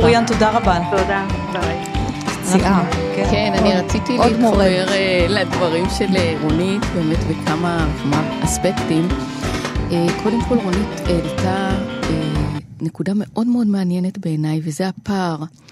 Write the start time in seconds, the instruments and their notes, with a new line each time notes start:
Already playing: steel-string acoustic guitar B2
0.00 upright bass G2, clean electric guitar C3 A#3
0.17 clean electric guitar C3 A#3 A#4 G5, muted upright bass stroke, ride
0.31 upright bass A1, steel-string acoustic guitar A2, clean electric guitar C3 A3 A#4 G5, snare, ride
0.49 clean electric guitar C3 A3 A#4 G5, muted upright bass stroke, ride
0.63 upright bass G1, steel-string acoustic guitar G2, clean electric guitar G2 D3 F5 A5, kick, ride
0.82 clean electric guitar G2 D3 F5 A5, muted upright bass stroke, ride
0.95 upright bass D2, clean electric guitar G2 E3 F5 A5, steel-string acoustic guitar G3 B3 D4 G4, snare, ride
1.14 clean electric guitar G2 E3 D5 B5, steel-string acoustic guitar D4 G4, ride
1.28 upright bass F2, clean electric guitar G2 F3 D5 B5, steel-string acoustic guitar D3, kick, ride
1.48 clean electric guitar G2 F3 D5 B5, muted upright bass stroke, ride
1.60 upright bass E2, clean electric guitar G2 E3 G5, steel-string acoustic guitar G3 B3 D4 G4, snare, ride
1.80 clean electric guitar G2 E3, steel-string acoustic guitar D4 G4, muted upright bass stroke, ride
1.93 upright bass G1, clean electric guitar G2 D3, steel-string acoustic guitar G2, kick, ride
2.13 clean electric guitar G2 D3, muted upright bass stroke, ride
2.25 upright bass B1, clean electric guitar G2 E3, steel-string acoustic guitar G3 B3 D4 G4, snare, ride
2.44 upright bass C2, clean electric guitar G2 E3, steel-string acoustic guitar D4 G4, ride
2.58 upright bass D2, clean electric guitar G2 F3, steel-string acoustic guitar D3, kick, snare, ride
2.77 clean electric guitar G2 F3 B4 G5, muted upright bass stroke, ride
2.90 upright bass E2, clean electric guitar G2 E3 B4 G5, steel-string acoustic guitar G3 B3 D4 G4, snare, ride
3.10 clean electric guitar G2 E3 B4 G5, muted upright bass stroke, ride
3.24 upright bass G1, clean electric guitar G2 D3 F5 A5, steel-string acoustic guitar G2, kick, ride
3.42 clean electric guitar G2 D3 F5 A5, ride
3.55 upright bass D2, clean electric guitar G2 E3 F5, steel-string acoustic guitar G3 B3 D4 G4, snare, ride
3.75 clean electric guitar G2 E3 D5 B5, steel-string acoustic guitar D4 G4, muted upright bass stroke, ride
3.89 upright bass F2, clean electric guitar G2 F3 D5 B5, steel-string acoustic guitar D3, kick, ride
4.07 clean electric guitar G2 F3 D5 B5, muted upright bass stroke, ride
4.21 upright bass E2, clean electric guitar G2 E3 D5, steel-string acoustic guitar G3 B3 D4 G4, snare, ride
4.40 clean electric guitar G2 E3, steel-string acoustic guitar D4 G4, ride
4.53 upright bass D2, clean electric guitar D3 A3, steel-string acoustic guitar D3, kick, ride
4.72 clean electric guitar D3 A3, ride
4.86 upright bass F#2, clean electric guitar D3 B3, steel-string acoustic guitar D3 A3 D4 F#4, snare, ride
5.05 upright bass G2, clean electric guitar D3 B3, steel-string acoustic guitar D4 F#4, ride
5.19 steel-string acoustic guitar A2, upright bass A2, clean electric guitar D3 C4, kick, ride
5.38 clean electric guitar D3 C4, muted upright bass stroke, ride
5.51 upright bass B2, clean electric guitar D3 B3 A5 C6, steel-string acoustic guitar D3 A3 D4 F#4, snare, ride
5.70 clean electric guitar D3 B3 D5 A#5, steel-string acoustic guitar D4 F#4, muted upright bass stroke, ride
5.83 upright bass C2, steel-string acoustic guitar C3, clean electric guitar C3 G3 G5, kick, ride
6.03 clean electric guitar C3 G3, ride
6.16 upright bass G2, clean electric guitar C3 A3, steel-string acoustic guitar E3 G3 C4 E4, snare, ride
6.35 clean electric guitar C3 A3, steel-string acoustic guitar C4 E4, muted upright bass stroke, ride
6.49 upright bass A2, steel-string acoustic guitar B2, clean electric guitar C3 A#3, kick, ride
6.68 clean electric guitar C3 A#3, muted upright bass stroke, ride
6.82 upright bass A1, steel-string acoustic guitar A2, clean electric guitar C3 A3, snare, ride
7.00 clean electric guitar C3 A3, muted upright bass stroke, ride
7.13 upright bass G1, clean electric guitar G2 D3, steel-string acoustic guitar G2, kick, ride
7.32 clean electric guitar G2 D3, muted upright bass stroke, ride
7.45 upright bass B1, clean electric guitar G2 E3, steel-string acoustic guitar G3 B3 D4 G4, snare, ride
7.64 upright bass B1, clean electric guitar G2 E3, steel-string acoustic guitar D4 G4, ride
7.78 upright bass C2, steel-string acoustic guitar C3, clean electric guitar C3 G3, kick, snare, ride
7.98 clean electric guitar C3 A#3, muted upright bass stroke, ride
8.12 upright bass A2, clean electric guitar C3 A3 E5 C6, steel-string acoustic guitar E3 G3 C4 E4, snare, ride
8.30 clean electric guitar C3 A3 D5 A#5, muted upright bass stroke, ride
8.44 upright bass D2, clean electric guitar D3 A3 F#5, steel-string acoustic guitar D3, kick, ride
8.63 clean electric guitar D3 A3, muted upright bass stroke, ride
8.76 upright bass A2, clean electric guitar D3 B3, steel-string acoustic guitar D3 A3 D4 F#4, snare, ride
8.96 clean electric guitar D3 B3, steel-string acoustic guitar D4 F#4, muted upright bass stroke, ride
9.09 steel-string acoustic guitar A2, upright bass C3, clean electric guitar D3 C4, kick, snare, ride
9.28 clean electric guitar D3 C4, muted upright bass stroke, ride
9.42 upright bass F#1, clean electric guitar D3 B3, steel-string acoustic guitar D3 A3 D4 F#4, snare
9.53 snare
9.61 clean electric guitar D3 B3, steel-string acoustic guitar D4 F#4, muted upright bass stroke, snare
9.75 upright bass G1, clean electric guitar G2 D3, steel-string acoustic guitar G2, kick, ride
9.94 clean electric guitar G2 D3 G5, muted upright bass stroke, ride
10.07 upright bass B1, clean electric guitar G2 E3, steel-string acoustic guitar G3 B3 D4 G4, snare, ride
10.26 upright bass C2, clean electric guitar G2 E3 A#5, steel-string acoustic guitar D4 G4, ride
10.39 upright bass D2, clean electric guitar G2 F3 G5, steel-string acoustic guitar D3, kick, ride
10.59 clean electric guitar G2 F3 D5, muted upright bass stroke, ride
10.72 upright bass D2, clean electric guitar G2 E3 A#4, steel-string acoustic guitar G3 B3 D4 G4, snare, ride
10.91 clean electric guitar G2 E3 D5, steel-string acoustic guitar D4 G4, muted upright bass stroke, ride
11.04 upright bass C2, clean electric guitar C3 G3 C5, steel-string acoustic guitar C3, kick, ride
11.24 clean electric guitar C3 G3 C5, ride
11.37 upright bass G2, clean electric guitar C3 A3, steel-string acoustic guitar E3 G3 C4 E4, snare, ride
11.56 clean electric guitar C3 A3, steel-string acoustic guitar C4 E4, muted upright bass stroke, ride
11.69 steel-string acoustic guitar G2, upright bass A2, clean electric guitar C3 A#3, kick, ride
11.88 clean electric guitar C3 A#3, muted upright bass stroke, ride
12.02 upright bass F#1, clean electric guitar C3 A3, steel-string acoustic guitar E3 G3 C4 E4, snare, ride
12.21 clean electric guitar C3 A3, steel-string acoustic guitar C4 E4, muted upright bass stroke, ride
12.35 upright bass G1, clean electric guitar G2 D3, steel-string acoustic guitar G2, kick, ride
12.54 clean electric guitar G2 D3, muted upright bass stroke, ride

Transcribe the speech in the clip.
אוריאן, תודה רבה. תודה, ביי. קציעה. כן, כן אני רציתי להתחבר אה, לדברים של אה, רונית, באמת בכמה וכמה אספקטים. אה, קודם כל, רונית העלתה נקודה מאוד מאוד מעניינת בעיניי, וזה הפער